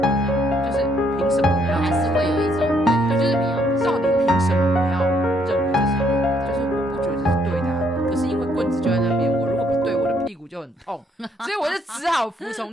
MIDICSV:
0, 0, Header, 1, 2, 480
1, 0, Start_track
1, 0, Key_signature, -5, "minor"
1, 0, Tempo, 469484
1, 32, Time_signature, 3, 2, 24, 8
1, 2912, Tempo, 479233
1, 5792, Tempo, 500835
1, 6752, Tempo, 525394
1, 8672, Tempo, 497925
1, 10068, End_track
2, 0, Start_track
2, 0, Title_t, "Grand piano"
2, 0, Program_c, 0, 0
2, 0, Control_c, 0, 64, 127
2, 27, Note_on_c, 0, 37, 61
2, 34, Note_on_c, 0, 80, 74
2, 50, Control_c, 0, 64, 0
2, 222, Control_c, 0, 64, 127
2, 290, Note_on_c, 0, 73, 50
2, 364, Note_on_c, 0, 61, 48
2, 428, Note_off_c, 0, 80, 0
2, 526, Note_on_c, 0, 77, 55
2, 625, Note_off_c, 0, 61, 0
2, 678, Note_off_c, 0, 73, 0
2, 759, Note_on_c, 0, 73, 54
2, 846, Note_on_c, 0, 61, 50
2, 912, Note_off_c, 0, 77, 0
2, 1000, Note_on_c, 0, 68, 55
2, 1102, Note_off_c, 0, 61, 0
2, 1146, Note_off_c, 0, 73, 0
2, 1238, Note_on_c, 0, 73, 54
2, 1332, Note_on_c, 0, 61, 49
2, 1385, Note_off_c, 0, 68, 0
2, 1440, Note_off_c, 0, 37, 0
2, 1470, Note_on_c, 0, 41, 64
2, 1471, Note_on_c, 0, 80, 82
2, 1480, Note_off_c, 0, 73, 0
2, 1487, Note_off_c, 0, 61, 0
2, 1502, Control_c, 0, 64, 0
2, 1646, Control_c, 0, 64, 127
2, 1722, Note_on_c, 0, 75, 52
2, 1795, Note_on_c, 0, 63, 49
2, 1858, Note_off_c, 0, 80, 0
2, 1955, Note_on_c, 0, 77, 60
2, 2051, Note_off_c, 0, 63, 0
2, 2102, Note_off_c, 0, 75, 0
2, 2198, Note_on_c, 0, 75, 59
2, 2282, Note_on_c, 0, 63, 51
2, 2336, Note_off_c, 0, 77, 0
2, 2425, Note_on_c, 0, 68, 57
2, 2532, Note_off_c, 0, 63, 0
2, 2577, Note_off_c, 0, 75, 0
2, 2671, Note_on_c, 0, 75, 60
2, 2755, Note_on_c, 0, 63, 54
2, 2812, Note_off_c, 0, 68, 0
2, 2864, Note_off_c, 0, 41, 0
2, 2911, Note_off_c, 0, 75, 0
2, 2913, Note_off_c, 0, 63, 0
2, 2929, Note_on_c, 0, 46, 74
2, 2931, Control_c, 0, 64, 0
2, 2933, Note_on_c, 0, 82, 85
2, 3074, Control_c, 0, 64, 127
2, 3170, Note_on_c, 0, 73, 61
2, 3254, Note_on_c, 0, 61, 54
2, 3303, Note_off_c, 0, 82, 0
2, 3402, Note_on_c, 0, 77, 62
2, 3498, Note_off_c, 0, 61, 0
2, 3544, Note_off_c, 0, 73, 0
2, 3638, Note_on_c, 0, 73, 59
2, 3711, Note_on_c, 0, 61, 56
2, 3781, Note_off_c, 0, 77, 0
2, 3875, Note_on_c, 0, 70, 60
2, 3966, Note_off_c, 0, 61, 0
2, 4017, Note_off_c, 0, 73, 0
2, 4105, Note_on_c, 0, 73, 61
2, 4202, Note_on_c, 0, 61, 54
2, 4252, Note_off_c, 0, 70, 0
2, 4313, Note_off_c, 0, 46, 0
2, 4342, Note_off_c, 0, 73, 0
2, 4349, Note_on_c, 0, 82, 81
2, 4352, Note_off_c, 0, 61, 0
2, 4359, Note_on_c, 0, 42, 67
2, 4360, Control_c, 0, 64, 0
2, 4543, Control_c, 0, 64, 127
2, 4579, Note_on_c, 0, 73, 54
2, 4654, Note_on_c, 0, 61, 51
2, 4723, Note_off_c, 0, 82, 0
2, 4822, Note_on_c, 0, 78, 56
2, 4909, Note_off_c, 0, 61, 0
2, 4959, Note_off_c, 0, 73, 0
2, 5067, Note_on_c, 0, 73, 59
2, 5166, Note_on_c, 0, 61, 52
2, 5207, Note_off_c, 0, 78, 0
2, 5305, Note_on_c, 0, 70, 55
2, 5415, Note_off_c, 0, 61, 0
2, 5455, Note_off_c, 0, 73, 0
2, 5576, Note_on_c, 0, 73, 56
2, 5655, Note_on_c, 0, 61, 51
2, 5695, Note_off_c, 0, 70, 0
2, 5759, Note_off_c, 0, 42, 0
2, 5804, Note_off_c, 0, 61, 0
2, 5805, Note_off_c, 0, 73, 0
2, 5809, Note_on_c, 0, 80, 75
2, 5810, Control_c, 0, 64, 0
2, 5810, Note_on_c, 0, 37, 66
2, 5988, Control_c, 0, 64, 127
2, 6058, Note_on_c, 0, 73, 49
2, 6127, Note_on_c, 0, 61, 45
2, 6182, Note_off_c, 0, 80, 0
2, 6284, Note_on_c, 0, 77, 52
2, 6374, Note_off_c, 0, 61, 0
2, 6427, Note_off_c, 0, 73, 0
2, 6522, Note_on_c, 0, 73, 48
2, 6593, Note_on_c, 0, 61, 45
2, 6661, Note_off_c, 0, 77, 0
2, 6741, Note_on_c, 0, 68, 46
2, 6849, Note_off_c, 0, 61, 0
2, 6901, Note_off_c, 0, 73, 0
2, 6987, Note_on_c, 0, 73, 42
2, 7083, Note_on_c, 0, 61, 40
2, 7132, Note_off_c, 0, 68, 0
2, 7208, Note_off_c, 0, 37, 0
2, 7234, Note_off_c, 0, 73, 0
2, 7234, Note_on_c, 0, 80, 57
2, 7238, Note_on_c, 0, 41, 49
2, 7241, Note_off_c, 0, 61, 0
2, 7256, Control_c, 0, 64, 0
2, 7396, Control_c, 0, 64, 127
2, 7475, Note_on_c, 0, 72, 39
2, 7564, Note_on_c, 0, 60, 37
2, 7626, Note_off_c, 0, 80, 0
2, 7744, Note_on_c, 0, 75, 41
2, 7820, Note_off_c, 0, 60, 0
2, 7863, Note_off_c, 0, 72, 0
2, 7886, Note_on_c, 0, 63, 39
2, 7958, Note_on_c, 0, 72, 39
2, 8055, Note_on_c, 0, 60, 37
2, 8112, Note_off_c, 0, 75, 0
2, 8135, Note_off_c, 0, 63, 0
2, 8205, Note_on_c, 0, 68, 38
2, 8298, Note_off_c, 0, 60, 0
2, 8336, Note_off_c, 0, 72, 0
2, 8363, Note_on_c, 0, 63, 37
2, 8444, Note_on_c, 0, 72, 37
2, 8524, Note_on_c, 0, 60, 33
2, 8583, Note_off_c, 0, 68, 0
2, 8614, Note_off_c, 0, 63, 0
2, 8637, Note_off_c, 0, 41, 0
2, 8677, Note_off_c, 0, 60, 0
2, 8677, Note_off_c, 0, 72, 0
2, 8688, Control_c, 0, 64, 0
2, 8690, Note_on_c, 0, 73, 44
2, 8699, Note_on_c, 0, 46, 48
2, 8815, Note_on_c, 0, 65, 42
2, 8870, Control_c, 0, 64, 127
2, 8877, Note_off_c, 0, 73, 0
2, 8938, Note_on_c, 0, 77, 55
2, 9001, Note_off_c, 0, 65, 0
2, 9016, Note_on_c, 0, 61, 38
2, 9049, Note_on_c, 0, 73, 38
2, 9122, Note_off_c, 0, 77, 0
2, 9163, Note_on_c, 0, 77, 43
2, 9237, Note_off_c, 0, 73, 0
2, 9265, Note_off_c, 0, 61, 0
2, 9297, Note_on_c, 0, 73, 42
2, 9354, Note_off_c, 0, 77, 0
2, 9400, Note_on_c, 0, 77, 43
2, 9481, Note_off_c, 0, 73, 0
2, 9494, Note_on_c, 0, 61, 36
2, 9512, Note_on_c, 0, 73, 40
2, 9592, Note_off_c, 0, 77, 0
2, 9631, Note_on_c, 0, 65, 39
2, 9707, Note_off_c, 0, 73, 0
2, 9742, Note_off_c, 0, 61, 0
2, 9746, Note_on_c, 0, 73, 41
2, 9825, Note_off_c, 0, 65, 0
2, 9852, Note_on_c, 0, 77, 42
2, 9939, Note_on_c, 0, 61, 37
2, 9940, Note_off_c, 0, 73, 0
2, 9966, Note_on_c, 0, 73, 38
2, 10051, Note_off_c, 0, 77, 0
2, 10068, Note_off_c, 0, 46, 0
2, 10068, Note_off_c, 0, 61, 0
2, 10068, Note_off_c, 0, 73, 0
2, 10068, End_track
0, 0, End_of_file